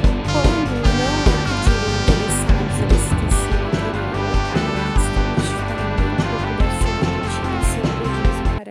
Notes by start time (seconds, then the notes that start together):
Already playing: G3 C4
0.02 G1 G2 D3 F3 B3 D4, kick, closed hi-hat
0.22 G1 F3 B3 D4, closed hi-hat
0.28 F4 F6
0.35 closed hi-hat
0.43 G1 D3 F3 B3 D4, kick, snare, closed hi-hat, tambourine
0.55 closed hi-hat
0.65 G1 G2 D3 F3 B3 D4, closed hi-hat
0.75 closed hi-hat
0.84 G1 D3 F3 B3 G4 G6, kick, closed hi-hat
0.88 D4
1.04 G1 F3 B3 D4, closed hi-hat
1.09 G2 D3
1.17 closed hi-hat
1.25 D2 D3 F3 D4, kick, snare, closed hi-hat, tambourine
1.29 B3 D4
1.44 G1 G2 F3 B3 D4 F4 F6, closed hi-hat
1.49 G2 D3
1.66 G1 G2 D3 F3 B3 D4 G4 G6, kick, closed hi-hat
1.78 closed hi-hat
1.86 G1 F3 B3 D4, closed hi-hat
1.91 F3
2.07 G1 D3 F3 B3, kick, snare, closed hi-hat, tambourine
2.12 D4
2.19 closed hi-hat
2.27 G1 G2 D3 F3 B3 D4, closed hi-hat
2.48 G1 D3 F3 B3 D4, kick, high tom
2.60 high tom
2.68 G1 G2 D3 F3 B3 D4
2.80 mid tom
2.89 G1 D3 F3 B3 D4, kick, snare, tambourine
2.93 D4
3.10 G1 F3 B3 C4 D4, floor tom
3.22 floor tom
3.30 G1 G2 D3 G3 A3 B3 D4 G4 B4, kick, crash
3.50 G1 G2 D3 G3 A3 B3 D4 G4 B4, kick, closed hi-hat
3.65 E4
3.71 G1 G2 D3 G3 A3 B3 D4 G4 B4, snare, closed hi-hat
3.92 G1 G2 D3 G3 A3 B3 D4 F4 G4 B4, closed hi-hat
4.13 G1 G2 D3 G3 A3 B3 D4 G4 B4, closed hi-hat
4.34 G1 G2 D3 G3 A3 B3 D4 G4 B4, kick, closed hi-hat
4.45 closed hi-hat
4.54 D2 G2 D3 G3 A3 B3 D4 G4 A4 B4, snare, closed hi-hat
4.75 D2 G2 D3 G3 A3 B3 D4 G4 B4, closed hi-hat
4.86 closed hi-hat
4.95 G1 G2 D3 G3 A3 B3 D4 G4 B4, kick, closed hi-hat
5.15 G1 G2 D3 G3 A3 B3 D4 G4 B4, kick, closed hi-hat
5.20 D4
5.35 G1 G2 G3 A3 D4 G4 B4, snare, closed hi-hat
5.39 D3 G3 B3 D4 G4
5.56 G1 G2 D3 G3 A3 D4 G4 B4, closed hi-hat
5.61 B3 D4
5.68 closed hi-hat
5.76 G1 G2 D3 G3 A3 B3 D4 G4 B4, closed hi-hat
5.80 D4
5.97 G1 G2 D3 G3 A3 B3 D4 G4 B4, kick, closed hi-hat
6.18 G1 G2 D3 G3 A3 B3 D4 G4 B4, snare, closed hi-hat
6.23 F4
6.38 G1 G2 D3 G3 A3 B3 D4 G4 B4, closed hi-hat
6.44 G4
6.59 F1 F2 C3 F3 A3 C4 F4 A4, kick, closed hi-hat
6.80 F1 F2 C3 F3 A3 C4 F4 A4, kick, closed hi-hat
6.85 A4
7.00 F1 F2 C3 F3 A3 C4 F4 A4, snare, closed hi-hat
7.04 A4
7.21 F1 F2 C3 F3 A3 C4 F4 A4, snare, closed hi-hat
7.25 C4 G4
7.41 F1 F2 C3 F3 C4 F4 A4, closed hi-hat
7.45 A3 C4 F4
7.62 F1 F2 C3 F3 A3 C4 F4 A4, kick, closed hi-hat
7.74 closed hi-hat
7.83 C2 F2 C3 F3 A3 C4 F4 A4, snare, closed hi-hat
7.88 C4
8.03 C2 F2 C3 F3 C4 F4 A4, closed hi-hat
8.07 A3 C4 G4
8.14 closed hi-hat
8.24 F1 F2 C3 F3 C4 F4 A4, kick, closed hi-hat
8.28 A3 C4
8.44 F1 F2 C3 F3 A3 C4 F4 A4, kick, closed hi-hat
8.49 C4